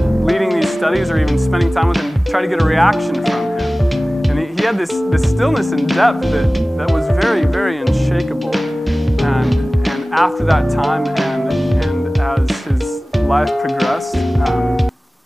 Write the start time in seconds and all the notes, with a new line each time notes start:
Already playing: F1 G3 A3 E4 C5
0.28 G4 E5, closed hi-hat
0.51 closed hi-hat
0.61 F4 D5, snare, closed hi-hat
0.89 B4
0.94 E1 G3 A3 E4 C5, open hi-hat
1.17 kick
1.27 C2 C4 A4, closed hi-hat
1.61 kick, closed hi-hat
1.82 kick
1.94 snare, closed hi-hat
2.16 kick
2.26 D4 B4, closed hi-hat
2.60 B1 F3 A3 D4, kick, closed hi-hat
2.92 F4 D5, closed hi-hat
3.15 closed hi-hat
3.24 A4 F5, snare, closed hi-hat
3.59 D2, snare, open hi-hat
3.79 F4 D5, kick
3.91 A#1 D3 G#3 C4, closed hi-hat
4.24 kick, closed hi-hat
4.58 snare, closed hi-hat
4.89 C4 A4, closed hi-hat
5.12 G1, kick
5.23 A1, kick, closed hi-hat
5.56 E3 G3 C4, closed hi-hat
5.78 closed hi-hat
5.89 snare, closed hi-hat
6.22 G1 E4 C5, open hi-hat
6.44 kick
6.55 E2, closed hi-hat
6.88 G4 E5, kick, closed hi-hat
7.09 F4 D5, kick
7.21 G3 C4 E4, snare, closed hi-hat
7.43 kick
7.53 C4 A4, closed hi-hat
7.81 B4
7.87 C2 D#3 A#3 D4 D#4 C5, kick, closed hi-hat
8.20 closed hi-hat
8.41 closed hi-hat
8.47 C5
8.53 D4 A#4, snare, closed hi-hat
8.86 D#2, snare, open hi-hat
9.08 kick
9.18 B1 D#3 G#3 A3 B3 C#4 G#4, closed hi-hat
9.42 snare
9.52 kick, closed hi-hat
9.73 kick
9.85 snare, closed hi-hat
10.17 D#4 B4, closed hi-hat
10.40 G#1
10.50 A#1 D3 G3 C4 F4 D5, kick, closed hi-hat
10.83 A4 F5, closed hi-hat
11.05 closed hi-hat
11.15 G4 E5, snare, closed hi-hat
11.48 G1 D3 G3 C4 F4 D5, open hi-hat
11.72 kick
11.81 F2 D4 A#4, closed hi-hat
12.15 kick, closed hi-hat
12.37 kick
12.49 snare, closed hi-hat
12.70 kick
12.80 D4 A#4, closed hi-hat
13.13 D2 F4 D5, kick, closed hi-hat
13.46 G#4 F5, closed hi-hat
13.69 closed hi-hat
13.80 snare, closed hi-hat
14.13 F2 A#3 C4 F#4, snare, open hi-hat
14.35 kick
14.40 F5
14.45 A#1 A#4 F#5, closed hi-hat
14.79 kick, closed hi-hat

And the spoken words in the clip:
leading these studies or even spending time with him, try to get a reaction from him. And he, he had this, this stillness and depth that, that was very, very unshakable. And, and after that time, and, and as his life progressed, um,